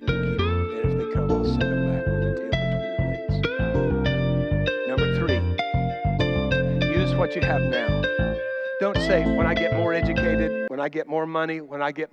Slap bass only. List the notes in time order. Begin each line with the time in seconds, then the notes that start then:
0.07 F1
0.38 F2
0.83 F1
1.14 G1
1.29 A#1
1.44 C2
1.60 F1
2.06 G1
2.52 F1
2.98 F1
3.28 G1
3.59 A1
3.74 F1
3.90 C2
4.05 F1
4.51 G1
4.97 F1
5.27 F2
5.73 F1
6.04 G1
6.19 F1
6.35 C2
6.50 F1
6.96 F1
7.42 F1
7.88 G1
8.18 A1
8.95 A1
9.41 A1
9.56 muted slap bass stroke
9.71 A2
10.02 A1
10.17 A1